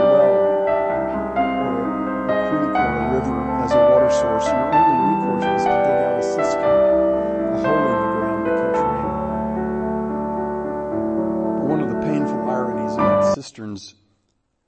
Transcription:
grand piano
Already playing: B1 G3 G4 D5 G5
0.00 D4
0.21 G4
0.44 D4
0.67 G4 E5
0.90 C2
1.13 G#3
1.36 C4 F5
1.60 G#4
1.85 D#4
2.07 C5
2.29 G#4 D#5
2.52 D#4
2.75 D2 F#5
3.00 A3
3.24 C4
3.49 A4
3.71 D4 D5
3.97 C5
4.22 A4
4.46 D4 E5
4.72 E2 A5
4.99 G3
5.22 B3
5.42 G4 G5
5.66 D5 F#5
5.89 B4
6.16 G4
6.38 D4 E5
6.63 C2 D5
6.91 E3
7.13 A3
7.39 E4
7.64 A3 C5
7.92 A4
8.18 E4
8.45 A3 B4
8.74 D2 A4
9.03 F#3
9.28 A3
9.56 F#4
9.82 A3
10.10 D4
10.37 F#4
10.64 D4
10.92 A2
11.18 F#3
11.44 A3
11.69 F#4
11.93 A3
12.20 D4
12.46 F#4
12.74 D4
12.97 G1 G2 D5 B5 D6

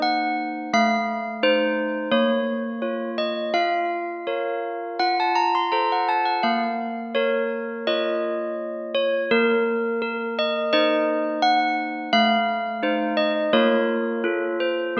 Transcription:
handbells
Already playing: A#3 D#4 C5
0.02 F#5
0.73 A3 F5
1.43 D#4 C5
2.12 A#3 C#5
2.82 F4 C#5
3.18 D#5
3.54 F4 F5
4.27 A#4 C#5
4.99 F4 F#5
5.20 A5
5.35 A#5
5.55 C6
5.72 A4 C5 A#5
5.92 F#5
6.09 A5
6.26 F#5
6.43 A#3 F5
7.15 A#4 C#5
7.87 F4 C#5 D#5
8.95 C#5
9.31 A#3 A#4
10.02 A#4
10.39 D#5
10.73 D#4 C5 D#5
11.42 F#5
12.13 A3 F5
12.83 D#4 C5
13.17 D#5
13.53 A#3 F4 A#4 C#5
14.24 F4 A4
14.60 C5

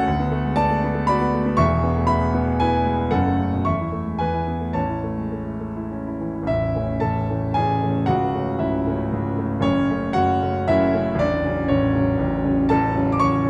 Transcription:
grand piano
Already playing: A4 F#5
0.07 D2
0.20 B3
0.32 A3
0.45 G#3
0.56 B3 D5 A5
0.70 A3
0.84 B3
0.94 A3
1.07 F#4 D5 B5
1.21 B3
1.34 A3
1.46 B3
1.57 E1 E2 E5 C#6
1.70 G#4
1.83 B3
1.97 A3
2.07 B3 E5 B5
2.21 G#4
2.34 B3
2.47 G#4
2.60 E4 B4 G#5
2.74 G#4
2.85 G#3
2.99 G#4
3.11 F#1 F#2 A4 F#5
3.26 A3
3.38 C#3
3.53 B2
3.65 E2 E5 C#6
3.80 E4
3.92 A3
4.07 G#3
4.19 E2 B4 G#5
4.33 E4
4.47 B3
4.61 A3
4.73 A1 C#5 A5
4.89 E4
5.04 A3
5.18 G#3
5.32 A3
5.46 E4
5.60 A3
5.76 E4
5.91 C#4
6.07 E4
6.20 E3
6.35 E4
6.43 A1
6.47 A0 E4 E5
6.76 E3 A3 C#4
7.00 A0 A1 A4 A5
7.30 E3 A3 C#4
7.54 A0 A1 G#4 G#5
7.82 E3 A3 C#4
8.06 C#1 C#2 F#4 F#5
8.34 C#3 A3 C#4
8.59 C#1 C#2 E4 E5
8.87 C#3 A3 C#4
9.12 C#1 C#2
9.37 C#3 A3 C#4
9.60 F#1 F#2 C#4 C#5
9.90 C#3 A3 C#4
10.13 F#1 F#2 F#4 F#5
10.42 C#3 A3 C#4
10.68 F#1 F#2 E4 E5
10.93 C#3 A3 C#4
11.14 A0 A1
11.19 D4 D5
11.45 C#3 F#3 C#4
11.68 A0 A1 C#4 C#5
11.95 C#3 F#3 C#4
12.19 A0 A1
12.44 C#3 F#3 C#4
12.69 A0 A1 A4 A5
12.96 C#3 F#3 C#4
13.12 D6
13.20 A0 A1 C#5 C#6
13.44 C#3 F#3 C#4

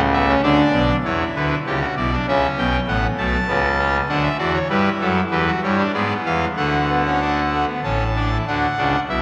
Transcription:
pipe organ
Already playing: C#2 C#3
0.13 B3 E5
0.28 C#4
0.43 D2 D3 D4 D5
0.72 B1 B2
1.04 E2 E3 E4 C#5
1.35 D2 D3 B4
1.66 C#2 C#3 G4 C#5
1.81 F#4
1.97 B1 B2 E4 D5
2.13 D4
2.27 C#2 C#3 C#4 E5
2.58 B1 B2 G5
2.87 A1 A2 B3 F#5
3.18 B1 B2 A3 A5
3.48 C#2 C#3 B3
3.78 C#4
4.09 D2 D3 D4 F#5
4.22 E5
4.39 E2 E3 F#4 D5
4.53 C#5
4.69 G2 G3 E4 B4
5.00 F#2 F#3 A4
5.30 E2 E3 G4 B4
5.47 F#4
5.62 G2 G3 E4 C#5
5.77 D4
5.94 G#2 G#3 B3 D5
6.25 E2 E3 F5
6.56 D2 D3 A3 F#5
6.90 B3
7.06 C#4
7.21 D4
7.52 A3
7.67 B3
7.84 A1 A2 C#4 A5
8.16 D4
8.32 E4
8.47 D2 D3 D4 F#5
8.77 C#2 C#3 D4
9.09 B1 B2 E4 E5

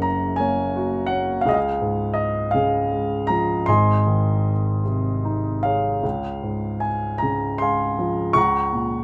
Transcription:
grand piano
Already playing: F#1 F#2 C#3 A#4 C#5 F#5
0.02 A#5
0.36 A#3 C#5 G#5
0.76 F#4
1.06 C#4 F#5
1.41 G#4 F5
1.46 C#2 D#5
1.54 G#4 F5
1.81 G#2
2.14 D#5
2.51 C#3 G#4 F5
2.92 G#3
3.27 F3 A#5
3.66 G#1 G#2 D#5 G#5 C6
4.07 D#3
4.85 C3
5.25 D#4
5.63 G#3 G#4 C#5 F5
6.03 C#2
6.43 G#2
6.80 G#5
7.18 A#5
7.22 C#3
7.58 G#3 F5 G#5 C6
7.99 F3
8.33 C#2 F#5 A#5 C#6
8.72 A#2

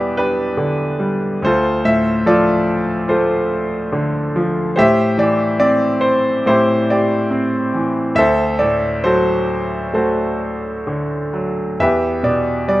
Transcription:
grand piano
Already playing: E2 B2 G3 B3 G4 B4 D5 E5
0.17 D4 G4 B4
0.57 D3
0.99 G3
1.42 D2 F4 A4 C5
1.85 A2 E5
2.26 F3 F4 A4 D5
3.08 A3 F4 A4 C5
3.92 D3
4.36 F3
4.76 A2 G4 C5 E5
5.18 E3 D5
5.60 C4 D5
6.01 C5
6.46 A2 E4 G4 C5
6.90 G4 D5
7.31 C4
7.74 E3
8.15 D2 A4 C5 E5
8.59 A2 D5
9.04 F#3 F#4 A4 C5
9.94 A3 F#4 A4 C5
10.87 D3
11.33 F#3
11.80 E2 G4 B4 E5
12.23 B2 D5
12.68 G3 D5

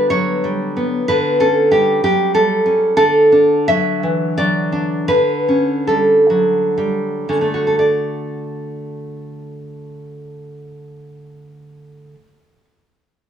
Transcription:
nylon-string guitar
Already playing: D3 G3 B3
0.10 F#3 C#5
0.44 G3
0.77 B3
1.08 D3 B4
1.40 C#4 A4
1.71 G3 G4
2.04 F#3 G4
2.35 G3 A4
2.66 C#4
2.97 D3 A4
3.32 D4
3.68 F#3 E5
4.03 E3
4.38 F#3 D5
4.72 D4
5.08 D3 B4
5.48 C#4
5.87 G3 A4
6.30 F#3
6.78 G3
7.29 D3 C#4
7.41 A3
7.54 F#4
7.67 A4
7.79 D5

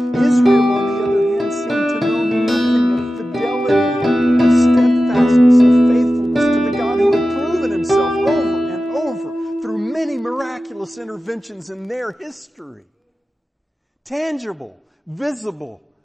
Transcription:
steel-string acoustic guitar
Already playing: B3 E4
0.14 E3 B3
0.45 G4
0.76 E4
1.05 E2
1.40 E4
1.70 D4
2.01 E3 E4
2.31 A3
2.48 B3
2.64 E4
2.97 E2
3.34 D4 G4
3.68 D4 G4
4.02 E3 B3 E4
4.39 B3 E4
4.77 E4
5.12 E2 E3
5.17 B3
5.60 E4
6.35 D4
6.73 G4
7.13 E4
7.89 G4
8.27 E4

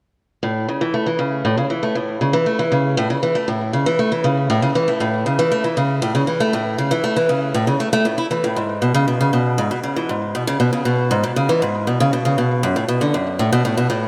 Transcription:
steel-string acoustic guitar
0.43 A2
0.69 C#3
0.81 E3
0.94 A3
1.06 E3
1.19 C#3
1.45 A2
1.57 C#3
1.70 E3
1.83 A3
1.95 A2
2.21 C#3
2.33 E3
2.46 A3
2.59 E3
2.72 C#3
2.97 A2
3.10 C#3
3.23 E3
3.35 A3
3.48 A2
3.73 C#3
3.86 E3
3.99 A3
4.12 E3
4.24 C#3
4.50 A2
4.62 C#3
4.75 E3
4.88 A3
5.00 A2
5.26 C#3
5.39 E3
5.52 A3
5.64 E3
5.77 C#3
6.02 A2
6.15 C#3
6.27 E3
6.40 A3
6.53 A2
6.78 C#3
6.91 E3
7.04 A3
7.16 E3
7.29 C#3
7.54 A2
7.67 C#3
7.80 A3
7.93 A3
8.05 A2
8.18 E4
8.31 E3
8.44 A2
8.56 G#2
8.82 B2
8.94 C#3
9.08 B2
9.21 C#3
9.33 B2
9.58 G#2
9.71 B2
9.83 C#3
9.96 E3
10.09 G#2
10.35 B2
10.47 C#3
10.60 B2
10.73 C#3
10.85 B2
11.11 G#2
11.24 B2
11.36 C#3
11.49 E3
11.62 G#2
11.87 B2
12.00 C#3
12.13 B2
12.25 C#3
12.38 B2
12.63 F#2
12.76 A2
12.88 B2
13.01 D3
13.14 F#2
13.39 A2
13.52 B2
13.65 A2
13.77 B2
13.90 A2

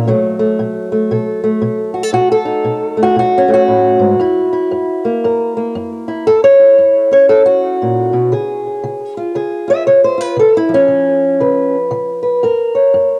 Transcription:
steel-string acoustic guitar
0.07 B2 F#3 A3
0.39 A3
0.59 B2
0.92 A3
1.11 B2 A4
1.44 A3
1.62 B2
1.94 F#4
2.03 A4
2.13 B2 F#4
2.32 A4
2.45 D#4
2.64 B2
2.97 A3
3.03 F#4
3.16 B2 F#4
3.38 C#4
3.48 A3
3.54 F#4
3.68 A2
3.99 G#2
4.19 F#2 E4
4.53 E4
4.71 F#2
5.05 A#3
5.24 F#2 A#4
5.57 A#3
5.75 F#2
6.08 E4
6.27 F#2 A4
6.44 C#5
6.60 E4
6.78 F#2
7.11 C#4 C#5
7.29 F#2 A4
7.46 F#4
7.82 A#2
8.13 B2
8.32 C#3 G#4
8.84 C#3
9.17 F4
9.35 C#3 G#4
9.68 F4 E5
9.87 C#3 C#5
10.04 C5
10.18 F4 B4
10.37 C#3 A4
10.57 E4
10.69 F3
10.74 C#4
10.88 C#3
11.40 C#3 B4
11.91 C#3
12.23 B4
12.43 F#2 A#4
12.75 C#5
12.94 F#2

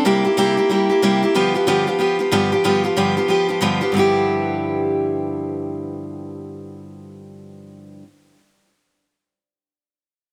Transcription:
steel-string acoustic guitar
0.05 C3 G3 A#3 E4 G4
0.24 A#3 E4 G4
0.37 C3 G3 A#3 E4 G4
0.57 A#3 E4 G4
0.69 G3 A#3 E4 G4
0.90 A#3 E4 G4
1.02 C3 G3 A#3 E4 G4
1.22 A#3 E4 G4
1.35 G2 D3 F3 B3 F4 G4
1.54 F3 B3 F4 G4
1.67 G2 D3 F3 B3 F4 G4
1.87 F3 B3 F4 G4
1.99 F3 B3 F4 G4
2.19 F3 B3 F4 G4
2.32 G2 D3 F3 B3 F4 G4
2.52 F3 B3 F4 G4
2.64 G2 D3 F3 B3 F4 G4
2.84 F3 B3 F4 G4
2.96 G2 D3 F3 B3 F4 G4
3.17 F3 B3 F4 G4
3.28 F3 B3 F4 G4
3.49 F3 B3 F4 G4
3.61 G2 D3 F3 B3 F4 G4
3.81 F3 B3 F4 G4
3.92 G2 D3 F3
3.97 B3 E4 G4

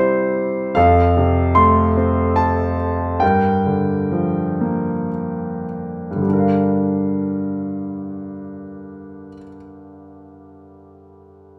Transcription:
grand piano
Already playing: C3 G3 E4 G4 C5 D5
0.75 F2 A4 F5
1.17 C3
1.55 A3 C6
1.97 C4
2.36 A5
3.20 G2 A#4 G5
3.66 D3
4.12 F3
4.61 A#3
6.11 G2
6.16 D3
6.22 G3
6.27 D4
6.33 A#4
6.39 F5

